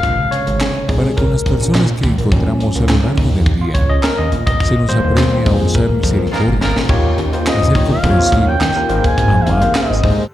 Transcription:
Already playing: tine electric piano F5
0.03 analog synth bass A#1, tine electric piano C3 C#3 G#3, kick, closed hi-hat
0.18 muted clean electric guitar stroke
0.31 clean electric guitar C#4, tine electric piano C#5, closed hi-hat
0.47 analog synth bass G#1, clean electric guitar A#3, closed hi-hat
0.60 muted clean electric guitar stroke, snare, clap, closed hi-hat
0.75 clean electric guitar C#4
0.88 analog synth bass A#1, tine electric piano C#3 G#3 C4 G#4, clean electric guitar D#4, kick, open hi-hat
1.17 clean electric guitar C#4, tine electric piano A#4, kick, closed hi-hat
1.46 analog synth bass A#1, muted clean electric guitar stroke, kick, closed hi-hat
1.61 clean electric guitar C#4
1.74 analog synth bass A#2, clean electric guitar A#3, snare, clap, closed hi-hat
2.03 analog synth bass D#2, muted clean electric guitar stroke, kick, closed hi-hat
2.18 analog synth bass A#1, clean electric guitar A#3, closed hi-hat
2.31 analog synth bass D#2, tine electric piano F3 G3 C#4, kick, closed hi-hat
2.47 muted clean electric guitar stroke
2.60 clean electric guitar C#4, closed hi-hat
2.75 analog synth bass C#2, clean electric guitar A#3, closed hi-hat
2.89 muted clean electric guitar stroke, snare, clap, closed hi-hat
3.04 clean electric guitar C#4
3.17 analog synth bass D#2, clean electric guitar D#4, kick, open hi-hat
3.46 kick, closed hi-hat
3.61 clean electric guitar F4
3.74 analog synth bass C#2, tine electric piano C#5, muted clean electric guitar stroke, kick, closed hi-hat
3.90 clean electric guitar C#4, tine electric piano D#5
4.03 tine electric piano A#4, snare, clap, closed hi-hat
4.18 analog synth bass D#2, clean electric guitar C#4, tine electric piano D#5
4.32 analog synth bass A#1, muted clean electric guitar stroke, closed hi-hat
4.47 analog synth bass C2, clean electric guitar A#3, tine electric piano D#5, kick, closed hi-hat
4.60 analog synth bass F2, kick, closed hi-hat
4.76 muted clean electric guitar stroke
4.88 tine electric piano D#3 G3 A#3 C5, clean electric guitar C4, closed hi-hat
5.04 analog synth bass D#2, clean electric guitar A#3
5.17 muted clean electric guitar stroke, snare, clap, closed hi-hat
5.33 clean electric guitar C4
5.46 analog synth bass F2, clean electric guitar D#4, tine electric piano G#4, kick, open hi-hat
5.75 clean electric guitar C4, tine electric piano A#4, kick, closed hi-hat
6.03 analog synth bass F2, muted clean electric guitar stroke, kick, closed hi-hat
6.19 clean electric guitar C4
6.32 horn section A#3 D#4 F4 A#4, clean electric guitar A#3, snare
6.48 analog synth bass G1
6.60 analog synth bass G#1, horn section A#3 D#4 F4 A#4, muted clean electric guitar stroke, snare
6.76 analog synth bass A#1, clean electric guitar A#3, snare
6.89 analog synth bass D#2, tine electric piano A#3 D#4 F4 G4 C#5, kick, crash
7.04 muted clean electric guitar stroke
7.18 analog synth bass D#2, clean electric guitar C#4, closed hi-hat
7.33 tine electric piano A#3 D#4 F4 G4 C5, clean electric guitar A#3, closed hi-hat
7.46 analog synth lead D#5, muted clean electric guitar stroke, snare, clap, closed hi-hat
7.62 analog synth bass D#2, clean electric guitar C#4
7.75 analog synth bass D#3, tine electric piano A#3 D#4 F4 G4 C#5, clean electric guitar D#4, kick, open hi-hat
7.91 analog synth lead F5
8.03 analog synth bass F2, tine electric piano A#3 D#4 F4 G4 C5, kick, closed hi-hat
8.11 tine electric piano C#5
8.19 clean electric guitar F4
8.32 analog synth bass D#2, muted clean electric guitar stroke, kick, closed hi-hat
8.47 clean electric guitar C#4, analog synth lead G5
8.61 analog synth bass D#3, snare, clap, closed hi-hat
8.76 tine electric piano A#3 D#4 F4 G4 A#4, clean electric guitar C#4
8.89 analog synth bass G#1, tine electric piano A#3 D#4 G#4 A#4 C5, muted clean electric guitar stroke, closed hi-hat
8.98 analog synth lead G5
9.04 analog synth bass D#2, clean electric guitar A#3, analog synth lead G#5, kick, closed hi-hat
9.18 analog synth bass G#1, kick, closed hi-hat
9.33 muted clean electric guitar stroke
9.41 analog synth lead E5
9.46 analog synth bass G#1, clean electric guitar C4, analog synth lead F5, closed hi-hat
9.61 tine electric piano A#3 D#4 G4 G#4 C5, clean electric guitar A#3, closed hi-hat
9.75 analog synth lead D#5, snare, clap, closed hi-hat
9.90 analog synth bass G#1, clean electric guitar C4
10.03 analog synth bass G#2, tine electric piano A#3 D#4 G4 G#4 C5, clean electric guitar D#4, kick, open hi-hat

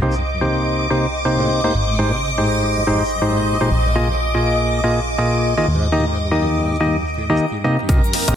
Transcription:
0.02 synth stab C3 A#3 D#4 G4 C5, string machine D#5 D6
0.41 synth stab C3 A#3 D#4 G4 C5
0.90 synth stab C3 A#3 D#4 G4 C5
1.25 synth stab C3 A#3 D#4 G4 C5
1.64 synth stab A#3 D#4 G4 C5
1.74 analog synth bass G#1
1.99 synth stab G#2 G#3 D#4 G4 C5
2.38 synth stab G#2 G#3 D#4 G4 C5
2.87 synth stab G#2 G#3 D#4 G4 C5
3.22 synth stab G#2 G#3 D#4 G4 C5
3.61 synth stab A#2 G#3 D#4 G4 C5
3.71 analog synth bass A#1
3.96 synth stab A#2 A#3 F4 G#4 D#5
4.35 synth stab A#2 A#3 F4 G#4 D#5
4.84 synth stab A#2 A#3 F4 G#4 D#5
5.18 synth stab A#2 A#3 F4 G#4 D#5
5.58 synth stab D#3 A#3 F4 G#4 D#5
5.68 analog synth bass D#2
5.92 synth stab D#3 A#3 D#4 G4 D#5
6.31 synth stab D#3 A#3 D#4 G4 D#5
6.80 synth stab D#3 A#3 D#4 G4 D#5, shaker
6.91 shaker
7.06 shaker
7.30 synth stab D#3 A#3 D#4 G4 D#5, shaker
7.64 synth stab C3 A#3 D#4 G4 D#5
7.89 analog synth bass C2, synth stab C3 C4 G4 A#4 D#5, string machine A#4 A#5, kick, closed hi-hat, shaker
8.04 shaker
8.13 open hi-hat
8.28 analog synth bass A#1, synth stab C3 C4 G4 A#4 D#5, closed hi-hat, shaker

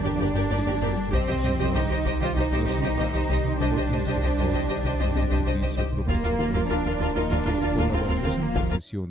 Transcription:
Already playing: sub bass G1, analog synth pad D3 G3 G4 D5, cello section D4
0.04 double bass section G1, analog synth bass G2, viola section G4, synth pluck G4, violin section A#4 D5
0.20 double bass section G1, analog synth bass G2, synth pluck G4, viola section G4, violin section A#4 D5
0.35 double bass section G1, analog synth bass G2, synth pluck G3, viola section G4, violin section A#4 D5
0.51 double bass section G1, analog synth bass G2, synth pluck A#3, viola section G4, violin section A#4 D5
0.66 double bass section G1, analog synth bass G2, synth pluck A#3, viola section G4, violin section A#4 D5
0.82 double bass section G1, analog synth bass G2, synth pluck G3, viola section G4, violin section A#4 D5
0.97 analog synth bass G3
1.12 analog synth bass C2, double bass section C2, sub bass C2, synth pluck C3, analog synth pad D#3 G3 G4 C5, cello section C4, viola section G4, violin section C5 D#5, taiko
1.28 analog synth bass C2, double bass section C2, synth pluck D#3, viola section G4, violin section C5 D#5
1.44 double bass section C2, analog synth bass C3, synth pluck G3, viola section G4, violin section C5 D#5
1.59 analog synth bass C2, double bass section C2, synth pluck C3, viola section G4, violin section C5 D#5
1.75 analog synth bass C2, double bass section C2, synth pluck D#3, cello section D#4, viola section G4, violin section C5 D#5
1.89 double bass section C2, analog synth bass C2, synth pluck D#3, viola section G4, violin section C5 D#5
2.05 double bass section C2, analog synth bass C2, synth pluck C3, viola section G4, violin section C5 D#5, taiko
2.21 double bass section C2, analog synth bass C2, synth pluck D#3, cello section F4, viola section G4, violin section C5 D#5
2.36 double bass section C2, analog synth bass C2, synth pluck C3, cello section D#4, viola section G4, violin section C5 D#5
2.52 analog synth bass C2, double bass section C2, synth pluck C4, viola section G4, violin section C5 D#5
2.67 analog synth bass C2, double bass section C2, synth pluck C4, viola section G4, violin section C5 D#5
2.83 double bass section C2, analog synth bass C2, synth pluck C3, viola section G4, violin section C5 D#5
2.98 double bass section C2, analog synth bass C2, synth pluck D#3, viola section G4, violin section C5 D#5
3.14 double bass section C2, analog synth bass C2, synth pluck D#3, viola section G4, violin section C5 D#5
3.29 double bass section C2, analog synth bass C2, synth pluck C3, viola section G4, violin section C5 D#5
3.45 analog synth bass C3
3.60 double bass section C2, analog synth bass C2, synth pluck C3, cello section D4, viola section G4, violin section C5 D#5
3.76 double bass section C2, analog synth bass C2, synth pluck D#3, viola section G4, violin section C5 D#5
3.91 double bass section C2, analog synth bass C3, synth pluck G3, viola section G4, violin section C5 D#5
4.06 analog synth bass C2, double bass section C2, synth pluck C3, viola section G4, violin section C5 D#5
4.22 analog synth bass C2, double bass section C2, synth pluck D#3, viola section G4, violin section C5 D#5
4.38 analog synth bass C2, double bass section C2, synth pluck D#3, viola section G4, violin section C5 D#5
4.53 double bass section C2, analog synth bass C2, synth pluck C3, viola section G4, violin section C5 D#5
4.69 double bass section C2, analog synth bass C2, synth pluck D#3, viola section G4, violin section C5 D#5
4.84 double bass section C2, analog synth bass C2, synth pluck C3, viola section G4, violin section C5 D#5
5.00 double bass section C2, analog synth bass C2, synth pluck C4, viola section G4, violin section C5 D#5
5.15 double bass section C2, analog synth bass C2, synth pluck C4, viola section G4, violin section C5 D#5
5.31 double bass section C2, analog synth bass C2, synth pluck C3, viola section G4, violin section C5 D#5
5.46 double bass section C2, analog synth bass C2, synth pluck D#3, viola section G4, violin section C5 D#5
5.61 double bass section C2, analog synth bass C2, synth pluck D#3, viola section G4, violin section C5 D#5
5.77 double bass section C2, analog synth bass C2, synth pluck C3, viola section G4, violin section C5 D#5
5.93 analog synth bass C3
6.07 sub bass D#1, double bass section D#2, analog synth bass D#2, synth pluck D#3, analog synth pad F3 A#3 F4 A#4, cello section A#3, viola section F4, violin section A#4 F5, taiko
6.23 double bass section D#2, analog synth bass D#2, synth pluck A#3, viola section F4, violin section A#4 F5
6.38 double bass section D#2, analog synth bass D#3, synth pluck D#4, viola section F4, violin section A#4 F5
6.53 double bass section D#2, analog synth bass D#2, synth pluck D#3, viola section F4, violin section A#4 F5
6.69 double bass section D#2, analog synth bass D#2, synth pluck A#3, cello section D4, viola section F4, violin section A#4 F5
6.85 double bass section D#2, analog synth bass D#2, synth pluck A#3, viola section F4, violin section A#4 F5
7.00 double bass section D#2, analog synth bass D#2, synth pluck D#3, viola section F4, violin section A#4 F5
7.16 double bass section D#2, analog synth bass D#2, synth pluck A#3, cello section D#4, viola section F4, violin section A#4 F5
7.30 double bass section D#2, analog synth bass D#2, synth pluck D#3, cello section D4, viola section F4, violin section A#4 F5
7.46 double bass section D#2, analog synth bass D#2, viola section F4, synth pluck F4, violin section A#4 F5
7.62 double bass section D#2, analog synth bass D#2, viola section F4, synth pluck F4, violin section A#4 F5
7.78 double bass section D#2, analog synth bass D#2, synth pluck D#3, viola section F4, violin section A#4 F5
7.94 double bass section D#2, analog synth bass D#2, synth pluck A#3, cello section C4, viola section F4, violin section A#4 F5
8.09 double bass section D#2, analog synth bass D#2, synth pluck A#3, viola section F4, violin section A#4 F5
8.24 analog synth bass D#2, double bass section D#2, synth pluck D#3, viola section F4, violin section A#4 F5
8.40 analog synth bass D#3, cello section A#3
8.55 analog synth bass D#2, double bass section D#2, synth pluck D#3, cello section F3, viola section F4, violin section A#4 F5, taiko
8.70 analog synth bass D#2, double bass section D#2, synth pluck A#3, viola section F4, violin section A#4 F5

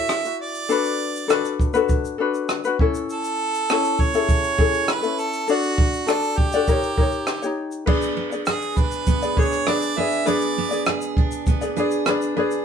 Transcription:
Already playing: ukulele E4 F#4 A4 C#5, harmonica E5
0.09 cross-stick, shaker
0.25 ukulele E4 F#4, shaker
0.41 harmonica D5
0.55 shaker
0.69 ukulele D4 F#4 A4 B4, shaker
0.85 shaker
1.16 shaker
1.28 ukulele D4 F#4 A4 B4, cross-stick, shaker
1.45 shaker
1.60 kick, shaker
1.74 ukulele D4 F#4 A4 B4, shaker
1.89 kick, shaker
2.05 shaker
2.18 ukulele D4 F#4 A4 B4
2.34 shaker
2.49 cross-stick, shaker
2.64 ukulele D4 F#4 B4, shaker
2.79 ukulele C#4 E4 A4, kick
2.94 shaker
3.10 harmonica A4, shaker
3.24 shaker
3.54 shaker
3.69 ukulele C#4 E4 A4, cross-stick, shaker
3.84 shaker
3.99 harmonica C#5, kick
4.14 ukulele C#4 E4 G#4 A4, shaker
4.29 kick, shaker
4.44 shaker
4.58 ukulele C#4 E4 G#4 A4, kick
4.74 shaker
4.88 harmonica B4, cross-stick, shaker
5.02 ukulele C#4 E4 A4, shaker
5.18 harmonica A4, shaker
5.33 shaker
5.48 ukulele D4 F#4 A4 D5, harmonica F#4, shaker
5.63 shaker
5.78 kick
5.93 shaker
6.07 ukulele D4 F#4 A4 D5, harmonica A4, cross-stick, shaker
6.23 shaker
6.38 harmonica G4, kick
6.52 ukulele D4 F#4 A4 D5, shaker
6.68 ukulele D#4 G4 A#4 C#5, kick, shaker
6.83 shaker
6.97 ukulele D#4 G4 A#4 C#5, kick
7.12 shaker
7.27 cross-stick, shaker
7.42 ukulele D#4 G4 C#5, shaker
7.72 shaker
7.86 steel-string acoustic guitar B3, ukulele D4 G#4 B4 D5, kick, crash
8.02 shaker
8.17 steel-string acoustic guitar B3
8.32 ukulele D4 G#4 D5, shaker
8.46 steel-string acoustic guitar G#4, harmonica G#4, cross-stick, shaker
8.62 shaker
8.77 steel-string acoustic guitar D4, harmonica B4, kick, shaker
8.91 shaker
9.06 steel-string acoustic guitar B3, kick, shaker
9.22 ukulele D4 G#4 D5, shaker
9.37 ukulele D4 G#4 B4, steel-string acoustic guitar G#4, harmonica C#5, kick
9.52 cross-stick, shaker
9.67 steel-string acoustic guitar D4, ukulele D4 G#4 B4 D5, harmonica D5, cross-stick, shaker
9.82 shaker
9.97 ukulele D4 G#4 B4 D5, steel-string acoustic guitar G#4, harmonica E5
10.12 shaker
10.26 steel-string acoustic guitar B3, ukulele D4 G#4 B4 D5, harmonica D5, shaker
10.41 shaker
10.58 steel-string acoustic guitar B3
10.71 ukulele D4 G#4 D5, shaker
10.86 steel-string acoustic guitar G#4, cross-stick, shaker
11.01 shaker
11.17 steel-string acoustic guitar D4, kick
11.31 shaker
11.47 steel-string acoustic guitar B3, kick, shaker
11.61 ukulele D4 G#4 D5, shaker
11.77 ukulele D4 G#4 B4 D5, steel-string acoustic guitar G#4, shaker
11.91 shaker
12.06 steel-string acoustic guitar D4, ukulele D4 G#4 B4 D5, cross-stick, shaker
12.22 shaker
12.36 ukulele D4 G#4 B4 D5, steel-string acoustic guitar G#4
12.51 shaker

